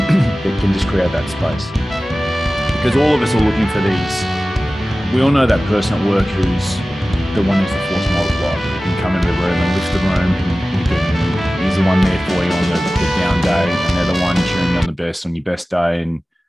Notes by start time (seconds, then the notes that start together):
Already playing: E2 B2 E3 G3 B3 E4 G4 B4 E5 B5
0.01 C#2
0.12 B3
0.24 floor tom
0.36 E2 B2 E3 G3 E4 G4
0.47 G2
0.59 B4, kick
0.81 E2 E4, kick, floor tom
1.05 E2 B2 E3 G3 E4 G4, floor tom
1.16 C#2, floor tom
1.30 E4
1.41 mid tom
1.52 G4, floor tom
1.74 B1 B2 F#3 B3 D4 F#4 B4 C#6, kick, floor tom
1.88 D2 E5
1.99 B3 D5
2.10 E2, floor tom
2.22 F#4
2.46 B2 F#3 B3 D4 F#4 C#5, kick
2.57 D2
2.69 D4, kick, floor tom
2.82 F#2
2.92 F#4 B4, floor tom
3.04 floor tom
3.15 B2 F#3 B3 D4 F#4 A4
3.27 mid tom
3.38 D2 D3 A3 D4 E4 F#4 A4 D6, kick, floor tom
3.43 F#5
3.63 D3 A4, floor tom
3.75 C#2, floor tom, mid tom
3.87 A3 F#4, mid tom
3.98 floor tom
4.08 D3 A3 D4 F#4
4.21 F#2
4.33 D5
4.56 D2 D4, kick, floor tom
4.68 floor tom
4.79 A2 D3 A3 D4 F#4
4.91 floor tom
5.03 F#2 D4
5.14 mid tom
5.26 E2 F#4, floor tom
5.49 E2 B2 E3 G3 B3 G4 B4 G5 E6, kick, floor tom
5.61 G2
5.72 B3
5.84 A2, floor tom
5.96 G4
6.20 E2 B2 E3 G3 B3 G4 B4, kick
6.32 F#2
6.43 B1 B2 F#3 B3 D4 F#4 B4 D5 C#6, kick, floor tom
6.56 F#2
6.67 F#4, floor tom
6.79 floor tom
6.90 D2 D4
7.02 mid tom
7.13 E2 B2 E3 G3 E4 G4 E5 B5, kick, floor tom
7.37 E3, floor tom
7.48 C#2 E5
7.61 B3 D5
7.71 floor tom
7.83 E2 B2 E3 G3 E4 G4
7.95 G2
8.06 B4, kick
8.29 E2 E4, kick, floor tom
8.52 E2 B2 E3 G3 E4 G4, floor tom
8.56 B4
8.64 C#2, floor tom
8.77 E4 A4
8.87 mid tom
8.99 G4, floor tom
9.03 E4
9.22 B1 B2 F#3 B3 D4 F#4 A4 B4 C#6, kick, floor tom
9.34 D2
9.47 B3 D4
9.57 E2, floor tom
9.70 F#4
9.92 B2 F#3 B3 D4 F#4 C#5, kick
10.04 D2
10.16 D4, kick, floor tom
10.28 F#2
10.39 F#4, floor tom
10.50 floor tom
10.61 B2 F#3 B3 D4 F#4
10.74 mid tom
10.85 D2 D3 A3 D4 F#4 A4, kick, floor tom
10.89 D5 F#5 D6
11.09 D3, floor tom
11.14 A4
11.21 C#2, floor tom, mid tom
11.33 A3 E4, mid tom
11.45 floor tom
11.55 D3 A3 D4 F#4 D5
11.69 F#2
11.80 A4 D5
12.03 D2 D4 E4, kick, snare
12.25 D3 A3 D4 F#4, snare
12.29 D4
12.38 C#2
12.48 D4 A4 A5, snare
12.62 snare
12.71 F#4 A4 A5, snare
12.86 snare
12.93 D2 D3 A3 D4 F#4 B4 B5, kick, crash
12.98 F#3 A3 D4 F#4 B4 F#5 D6
13.18 D3 F#3 A3 D4 F#4
13.22 A3 D4 F#4
13.30 D2, kick
13.42 D3 F#3 A3 D4 F#4 B4 B5, snare, ride bell
13.55 F#2
13.65 D3 F#3 A3 D4 F#4 D5 D6
13.89 D3 F#3 A3 D4 F#4, kick, ride bell
14.01 D2
14.11 D3 F#3 A3 D4 F#4 C#5 C#6
14.25 A1
14.34 D3 F#3 A3 D4 F#4 B4 B5, snare, ride bell
14.39 D4 F#4
14.58 B1 D3 A3 D4 F#4
14.62 F#3 D4 F#4
14.78 D2 D3 A3 D4 F#4 A4 A5, kick
14.82 ride bell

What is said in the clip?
that can just create that space because all of us are looking for these. We all know that person at work who's the one who's the force multiplier, who can come into the room and lift the room, who can, is the one there for you on the the down day, and they're the one cheering you on the best on your best day, and